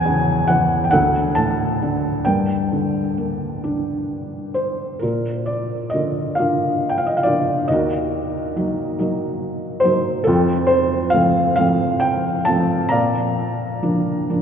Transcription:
0.00 0.88 E2 medium
0.00 0.89 C#5 medium
0.00 0.44 G#5 medium
0.05 0.90 C#3 medium
0.48 0.91 E3 medium
0.48 0.82 F#5 medium
0.84 0.91 G5 medium
0.91 2.22 D2 medium
0.91 2.22 A4 medium
0.91 1.37 F#5 medium
1.35 2.24 A2 soft
1.35 2.28 A5 medium
1.82 2.25 D3 soft
2.25 4.98 G2 medium
2.25 4.52 A#4 soft
2.25 4.51 G5 medium
2.72 4.52 D3 soft
3.17 4.98 A#3 soft
3.64 4.99 D4 soft
4.54 4.98 C5 medium
4.99 7.66 A#2 soft
4.99 5.93 F4 soft
4.99 5.48 A#4 medium
5.46 5.93 D5 medium
5.90 6.79 D3 soft
5.90 6.36 A#3 soft
5.90 6.33 D#5 medium
5.94 6.37 F4 soft
6.35 7.23 A#3 soft
6.35 7.23 D4 soft
6.35 7.24 F4 soft
6.35 6.86 F5 medium
6.89 6.99 G5 medium
6.98 7.07 F5 medium
7.06 7.16 D#5 medium
7.17 7.26 F5 medium
7.23 7.68 A#3 soft
7.23 7.69 D4 soft
7.23 7.68 F4 soft
7.23 7.70 D5 medium
7.68 10.23 D#2 medium
7.68 9.81 F#4 medium
7.68 9.81 A#4 medium
7.68 9.90 D#5 medium
8.56 8.97 F#3 soft
8.56 8.98 A#3 soft
8.56 8.98 D#4 soft
8.99 9.82 F#3 soft
8.99 9.82 A#3 soft
8.99 9.82 D#4 soft
9.80 10.26 F#3 soft
9.80 10.26 C5 medium
9.85 10.26 A#3 soft
9.85 10.26 D#4 soft
10.24 12.88 F2 medium
10.24 11.55 F4 medium
10.24 10.70 A4 medium
10.28 11.13 C4 medium
10.67 11.09 C5 medium
11.10 11.57 F3 soft
11.10 11.57 A3 soft
11.10 11.54 F5 medium
11.14 11.58 C4 medium
11.56 12.45 F3 soft
11.56 12.45 A3 soft
11.56 12.45 C4 medium
11.56 11.98 F5 medium
12.00 12.47 G5 medium
12.45 12.91 F3 soft
12.45 12.91 A3 soft
12.45 12.91 C4 medium
12.45 12.92 A5 medium
12.89 14.41 A#2 medium
12.89 14.41 D5 medium
12.89 14.41 F5 medium
12.89 14.41 A#5 medium
13.82 14.28 F3 soft
13.82 14.28 A#3 soft
13.82 14.29 D4 soft
14.30 14.41 F3 soft
14.30 14.41 A#3 soft
14.30 14.41 D4 soft

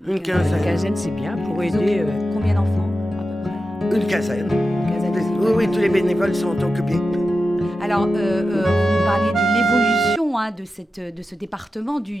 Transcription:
0.33 2.37 F#2 medium
0.33 0.67 F#3 soft
0.33 1.72 G#3 soft
0.33 1.03 C#4 soft
0.33 2.44 G#4 medium
0.68 1.37 F#3 soft
1.04 2.07 C#4 soft
1.37 2.37 F#3 soft
1.73 3.80 G#3 soft
2.08 3.11 C#4 soft
2.41 4.45 F#2 medium
2.76 3.44 F#3 soft
3.11 4.15 C#4 soft
3.45 4.45 F#3 medium
3.81 4.50 G#3 soft
4.15 4.51 C#4 soft
4.49 4.84 C#3 medium
4.49 4.84 F3 soft
4.49 5.88 G#3 medium
4.49 5.19 C#4 soft
4.49 8.66 F4 medium
4.84 5.53 F3 medium
5.19 6.24 C#4 soft
5.53 6.53 F3 soft
5.88 7.96 G#3 soft
6.24 7.28 C#4 medium
6.58 6.92 C#3 medium
6.92 7.59 F3 medium
7.28 8.30 C#4 soft
7.61 8.60 F3 medium
7.97 8.65 G#3 soft
8.31 8.61 C#4 soft
8.64 10.16 F#2 medium
8.64 8.98 F#3 soft
8.64 10.04 G#3 soft
8.64 9.34 C#4 soft
8.64 9.69 G#4 soft
8.64 9.30 C#5 medium
8.99 10.16 F#3 soft
9.35 10.16 C#4 soft
9.35 10.16 F5 medium
9.70 10.16 G#4 medium
10.04 10.16 G#3 soft

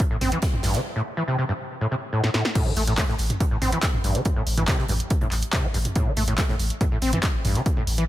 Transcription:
0.00 closed hi-hat medium
0.11 0.21 A1 medium
0.11 0.16 A2 medium
0.21 0.32 A1 loud
0.21 0.30 C4 loud
0.21 closed hi-hat medium
0.21 mid tom medium
0.21 open hi-hat loud
0.32 0.38 E3 medium
0.32 closed hi-hat medium
0.42 kick loud
0.42 snare loud
0.42 closed hi-hat medium
0.53 0.63 A1 medium
0.53 mid tom medium
0.63 0.74 A1 loud
0.63 0.76 G2 medium
0.63 snare loud
0.63 closed hi-hat medium
0.63 open hi-hat loud
0.74 0.80 D3 loud
0.74 snare loud
0.74 closed hi-hat medium
0.96 1.02 A2 medium
1.17 1.23 E3 medium
1.28 1.36 C3 medium
1.38 1.44 C3 medium
1.49 1.52 G2 medium
1.81 1.87 A2 medium
1.91 1.95 C3 medium
2.13 2.22 A2 medium
2.24 2.29 A2 loud
2.24 snare medium
2.34 2.43 A2 medium
2.34 snare medium
2.45 snare medium
2.55 2.68 A2 medium
2.55 kick loud
2.55 closed hi-hat medium
2.55 crash loud
2.66 2.76 A1 medium
2.66 2.72 E3 medium
2.66 mid tom medium
2.76 2.87 A1 loud
2.76 2.83 A3 medium
2.76 closed hi-hat medium
2.76 open hi-hat loud
2.87 2.98 A1 medium
2.87 2.93 A2 medium
2.87 closed hi-hat medium
2.98 3.04 A3 loud
2.98 kick loud
2.98 snare loud
2.98 clap loud
2.98 closed hi-hat medium
2.98 mid tom medium
3.08 3.18 A1 medium
3.08 3.14 A2 medium
3.08 snare medium
3.19 3.30 A1 loud
3.19 closed hi-hat medium
3.19 open hi-hat medium
3.30 closed hi-hat medium
3.30 mid tom medium
3.40 3.44 A2 medium
3.40 kick loud
3.40 closed hi-hat medium
3.51 3.61 A1 medium
3.51 3.57 A2 medium
3.62 3.72 A1 loud
3.62 3.71 C4 loud
3.62 closed hi-hat medium
3.62 mid tom medium
3.62 open hi-hat loud
3.72 3.78 E3 medium
3.72 closed hi-hat medium
3.82 kick loud
3.82 snare loud
3.82 clap loud
3.82 closed hi-hat loud
3.82 closed hi-hat medium
3.94 4.03 A1 medium
3.94 mid tom medium
4.04 4.15 A1 loud
4.04 4.17 G2 medium
4.04 closed hi-hat medium
4.04 open hi-hat medium
4.15 4.21 D3 loud
4.15 snare soft
4.15 closed hi-hat medium
4.25 kick loud
4.25 closed hi-hat medium
4.25 mid tom medium
4.36 4.46 A1 medium
4.36 4.42 A2 medium
4.47 4.57 A1 loud
4.47 closed hi-hat medium
4.47 open hi-hat loud
4.57 4.68 A1 medium
4.57 4.63 E3 medium
4.57 closed hi-hat medium
4.57 mid tom medium
4.68 4.77 C3 medium
4.68 kick loud
4.68 snare loud
4.68 clap loud
4.68 closed hi-hat medium
4.79 4.89 A1 medium
4.79 4.85 C3 medium
4.79 snare soft
4.88 5.00 A1 loud
4.88 4.93 G2 medium
4.88 closed hi-hat medium
4.88 mid tom medium
4.88 open hi-hat loud
5.00 closed hi-hat medium
5.10 kick loud
5.10 closed hi-hat medium
5.21 5.31 A1 medium
5.21 5.27 A2 medium
5.21 closed hi-hat soft
5.21 mid tom medium
5.32 5.42 A1 loud
5.32 clap soft
5.32 closed hi-hat medium
5.32 open hi-hat loud
5.42 closed hi-hat soft
5.42 closed hi-hat medium
5.53 5.65 C3 medium
5.53 kick loud
5.53 snare loud
5.53 clap loud
5.53 closed hi-hat medium
5.53 mid tom medium
5.64 5.74 A1 medium
5.64 5.67 A3 medium
5.74 5.85 A1 loud
5.74 5.78 G2 medium
5.74 open hi-hat loud
5.74 open hi-hat medium
5.85 closed hi-hat soft
5.85 closed hi-hat medium
5.85 mid tom medium
5.96 6.08 A2 medium
5.96 kick loud
5.96 closed hi-hat medium
6.06 6.16 A1 medium
6.06 6.12 E3 medium
6.17 6.27 A1 loud
6.17 6.23 A3 medium
6.17 closed hi-hat medium
6.17 mid tom medium
6.17 open hi-hat loud
6.28 6.38 A1 medium
6.28 6.33 A2 medium
6.28 closed hi-hat medium
6.38 6.44 A3 loud
6.38 kick loud
6.38 snare loud
6.38 clap loud
6.38 closed hi-hat loud
6.38 closed hi-hat medium
6.49 6.59 A1 medium
6.49 6.55 A2 medium
6.49 snare medium
6.49 mid tom medium
6.59 6.70 A1 loud
6.59 closed hi-hat medium
6.59 open hi-hat loud
6.70 closed hi-hat medium
6.81 6.84 A2 medium
6.81 kick loud
6.81 closed hi-hat medium
6.81 mid tom medium
6.91 7.01 A1 medium
6.91 6.97 A2 medium
7.02 7.13 A1 loud
7.02 7.11 C4 loud
7.02 closed hi-hat medium
7.02 open hi-hat loud
7.13 7.19 E3 medium
7.13 closed hi-hat medium
7.13 mid tom medium
7.23 kick loud
7.23 snare loud
7.23 clap loud
7.23 closed hi-hat medium
7.34 7.44 A1 medium
7.44 7.55 A1 loud
7.44 7.57 G2 medium
7.44 closed hi-hat medium
7.44 mid tom medium
7.44 open hi-hat medium
7.55 7.61 D3 loud
7.55 snare soft
7.55 closed hi-hat medium
7.66 kick loud
7.66 closed hi-hat medium
7.66 closed hi-hat loud
7.77 7.86 A1 medium
7.77 7.82 A2 medium
7.77 mid tom medium
7.87 7.97 A1 loud
7.87 closed hi-hat medium
7.87 open hi-hat loud
7.98 8.08 A1 medium
7.98 8.04 E3 medium
7.98 closed hi-hat medium

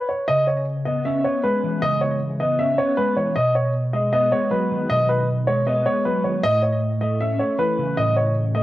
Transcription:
0.09 0.26 C#5 medium
0.28 1.25 C#3 medium
0.28 0.45 D#5 loud
0.47 0.65 C#5 medium
0.85 1.23 B3 medium
0.85 1.03 D#5 medium
1.05 2.01 C#4 loud
1.05 1.22 E5 medium
1.24 2.20 B3 medium
1.24 1.42 C#5 medium
1.43 2.40 G#3 medium
1.43 1.80 B4 medium
1.63 2.59 E3 medium
1.82 2.78 C#3 loud
1.82 1.99 D#5 loud
2.01 2.18 C#5 medium
2.40 2.77 B3 medium
2.40 2.57 D#5 medium
2.59 3.36 C#4 loud
2.59 2.76 E5 medium
2.78 3.36 B3 medium
2.78 2.95 C#5 medium
2.97 3.36 G#3 medium
2.97 3.14 B4 medium
3.16 3.36 E3 medium
3.16 3.34 C#5 medium
3.35 4.32 B2 loud
3.35 3.53 D#5 loud
3.55 3.72 C#5 medium
3.93 4.31 G#3 medium
3.93 4.11 D#5 medium
4.12 5.09 B3 loud
4.12 4.30 D#5 medium
4.32 5.28 G#3 medium
4.32 4.49 C#5 medium
4.51 5.47 F#3 medium
4.51 4.87 B4 medium
4.71 5.67 D#3 medium
4.89 5.86 B2 loud
4.89 5.07 D#5 loud
5.09 5.26 B4 medium
5.47 5.84 G#3 medium
5.47 5.64 C#5 medium
5.67 6.43 B3 loud
5.67 5.84 D#5 medium
5.85 6.43 G#3 medium
5.85 6.03 C#5 medium
6.05 6.44 F#3 medium
6.05 6.22 B4 medium
6.24 6.43 D#3 medium
6.24 6.41 C#5 medium
6.43 7.39 A2 loud
6.43 6.61 D#5 loud
6.63 6.80 C#5 medium
7.01 7.38 A3 medium
7.01 7.18 D#5 medium
7.21 8.17 C#4 medium
7.21 7.38 E5 medium
7.39 8.36 A3 medium
7.39 7.57 C#5 medium
7.58 8.55 E3 medium
7.58 7.95 B4 medium
7.78 8.63 C#3 medium
7.97 8.63 A2 loud
7.97 8.15 D#5 loud
8.17 8.34 C#5 medium
8.55 8.63 A3 medium
8.55 8.63 D#5 medium

